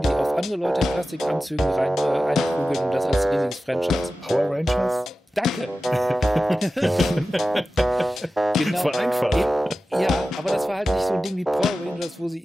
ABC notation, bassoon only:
X:1
M:4/4
L:1/16
Q:"Swing 16ths" 1/4=78
K:Dmix
V:1 name="Bassoon" clef=bass
D,,2 z C,,2 z D,, z F,,2 D,,2 E,,2 F,,2 | G,,2 z =F,,2 z G,, z B,,2 z3 G,, B,,2 | _A,,2 z =F,,2 z A,, z _C,2 z A,, z A,, C,2 | D,,2 z C,,2 z D,, z F,,2 z D,, z D,, z2 |]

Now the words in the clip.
die auf andere Leute in Plastikanzügen rein äh, einprügeln und das als riesiges Franchise. Power Rangers? Danke. genau. Das war einfach. Ja, aber das war halt nicht so ein Ding wie Power Rangers, wo sie